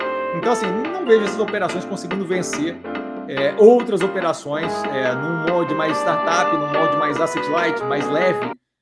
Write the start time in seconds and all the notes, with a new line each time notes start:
Already playing: F2
0.00 A3 C4 D4 D#4 G4 C5, high bongo, high conga, high timbale
0.22 high conga
0.42 A3 A4, high bongo, high conga, high timbale
0.63 A2 A3 D4 D#4 G4, high bongo, high conga, high timbale
0.84 G3 G4, high bongo, high conga, high timbale
1.06 F3 F4, high bongo, high conga
1.16 A3 D4 D#4 G4
1.26 A#2, high bongo, low bongo, high conga, high timbale
1.48 high bongo, high conga, high timbale
1.68 A3 C4 D4 F4, high bongo, high conga, high timbale
1.90 high conga
2.11 high bongo, high conga, high timbale
2.31 F2 A3 C4 D4 G4, high bongo, high conga
2.53 high bongo, high conga, low conga, high timbale
2.74 high bongo, high conga
2.84 A3 C4 D4 F4
2.95 G2, high bongo, low bongo, high conga, high timbale
3.16 high bongo, high conga
3.36 G3 A#3 C#4 F4, high bongo, high conga, high timbale
3.59 high conga
3.79 high bongo, high conga, high timbale
3.99 C2 G3 A#3 C#4 F4, high bongo, high conga, high timbale
4.21 high bongo, high conga, high timbale
4.42 high conga
4.52 G#3 A#3 D#4 E4
4.63 F2 G#3 G#4, low bongo, high conga, high timbale
4.84 low bongo, high conga, high timbale
5.05 G#3 A#3 D#4 G4 A#4, high bongo, high conga, high timbale
5.27 high conga
5.47 C4 C5, high bongo, high conga, high timbale
5.68 C2 G#3 A#3 D#4 G4, high bongo, high conga
5.89 D4 D5, high bongo, high conga, low conga, high timbale
6.10 high bongo, high conga, low conga
6.21 D#3 G#3 A#3 G4
6.31 E2, high bongo, low bongo, high conga, high timbale
6.53 high bongo
6.73 G#3 B3 D4 F#4 D5, high bongo, high conga, high timbale
6.94 high conga
7.09 A#3 A#4
7.15 B3 B4, high bongo, high conga, high timbale
7.36 B1 G#3 B3 D4 F#4, high bongo, high conga, high timbale
7.57 A#3 A#4, high bongo, high conga, high timbale
7.78 G#3 G#4, high bongo, high conga
7.89 G#3 B3 D4 F#4
8.00 D#2 G#3 G#4, high bongo, low bongo, high conga, high timbale, low timbale
8.21 high bongo, high conga, high timbale
8.41 G3 A#3 D4 F4 A#4, high bongo, high conga, high timbale